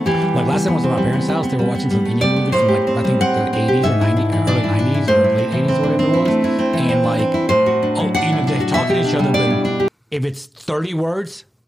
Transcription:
\new Staff \with { instrumentName = "Nylon-string guitar" } { \time 4/4 \key a \dorian \tempo 4 = 98 << { g'2. r8 d''8 | c''4 fis''4 e''4 d''4 | c''2. r4 | \key g \major c''4 fis''4 e''4 d''4 | } \\ { e16 g16 b16 g16 b16 c'16 g16 b16 g16 b16 g16 b16 g16 a16 g16 b16 | a,16 g'16 c'16 g16 c'16 d'16 c'16 g'16 gis,16 e'16 d'16 e16 d'16 e'16 d'16 e'16 | a,16 e'16 c'16 e16 c'16 d'16 c'16 e'16 a16 e'16 c'16 e16 c'16 d'16 c'16 e'16 | a,16 fis'16 d'16 fis16 d'16 e'16 d'16 fis'16 b,16 g'16 d'16 g16 d'16 e'16 d'16 g'16 | } >> }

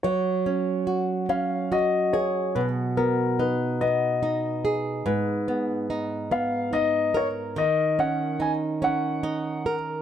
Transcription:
<<
  \new Staff \with { instrumentName = "Grand piano" } { \time 6/8 \key fis \major \tempo 4. = 48 cis''4. eis''8 dis''8 cis''8 | b'8 ais'8 b'8 dis''4 r8 | b'4. eis''8 dis''8 cis''8 | dis''8 fis''8 gis''8 fis''4 r8 | }
  \new Staff \with { instrumentName = "Nylon-string guitar" } { \time 6/8 \key fis \major fis8 cis'8 fis'8 cis'8 fis'8 gis'8 | b,8 b8 dis'8 b8 dis'8 gis'8 | gis,8 b8 dis'8 b8 dis'8 ais'8 | dis8 cis'8 dis'8 cis'8 dis'8 ais'8 | }
>>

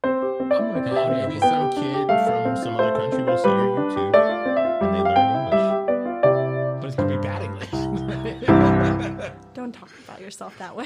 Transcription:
\new Staff \with { instrumentName = "Grand piano" } { \time 3/4 \key c \major \tempo 4 = 86 << { \tuplet 3/2 { c''4 d''8~ d''8 e''4 } g''4 | f''4 c''8. c''16 b'4 | \tuplet 3/2 { d''4 e''8~ e''8 f''16 g''8. } e''8 d''8 | d''4 c''4 r4 |
<c, g, e g c' e'>8 r2 r8 | } \\ { c'16 g'16 c'16 e'16 c'16 g'16 c'16 e'16 b16 g'16 d'16 g'16 | a16 a'16 c'16 f'16 a16 a'16 c'16 f'16 g16 g'16 d'16 g'16 | a16 f'16 c'16 f'16 g16 g'16 c'16 e'16 g16 g'16 b16 f'16 | <c e' g'>4 g,4 c,4 |
r2. | } >> }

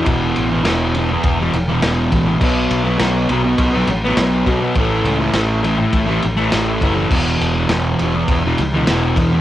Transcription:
<<
  \new Staff \with { instrumentName = "Distorted electric guitar" } { \clef bass \time 4/4 \key b \mixolydian \tempo 4 = 102 <e, b, e>8. <b, e>16 <e, b, e>8 <e, b, e>8. <b, e>8 <b, e>16 <e, b, e>8 <e, b, e>16 <b, e>16 | <b, fis b>8. <fis b>16 <b, fis b>8 <b, fis b>8. <fis b>8 <fis b>16 <b, fis b>8 <b, fis b>16 <fis b>16 | <a, e a>8. <e a>16 <a, e a>8 <a, e a>8. <e a>8 <e a>16 <a, e a>8 <a, e a>16 <e a>16 | <e, b, e>8. <b, e>16 <e, b, e>8 <e, b, e>8. <b, e>8 <b, e>16 <e, b, e>8 <e, b, e>16 <b, e>16 | }
  \new Staff \with { instrumentName = "Fingered electric bass" } { \clef bass \time 4/4 \key b \mixolydian e,,8 a,,8 e,,4 e,,8 e,,8 e,,8 a,,8 | b,,8 b,,8 b,,8 b,,8 b,,8 a,,8 b,,8 b,8 | a,,8 cis,8 a,,4 a,,8 a,,8 a,,8 fis,,8 | e,,8 e,,8 e,,8 e,,8 e,,8 cis,8 e,,8 e,8 | }
  \new DrumStaff \with { instrumentName = "Drums" } \drummode { \time 4/4 <bd cymr>8 cymr8 <cymr sn>8 cymr8 <bd cymr>8 cymr8 <cymr sn>8 <bd cymr>8 | <cymc bd>8 cymr8 <cymr sn>8 cymr8 <bd cymr>8 cymr8 <cymr sn>8 <bd cymr>8 | <bd cymr>8 cymr8 <cymr sn>8 cymr8 <bd cymr>8 cymr8 <cymr sn>8 <bd cymr>8 | <cymc bd>8 cymr8 <cymr sn>8 cymr8 <bd cymr>8 cymr8 <cymr sn>8 <bd cymr>8 | }
>>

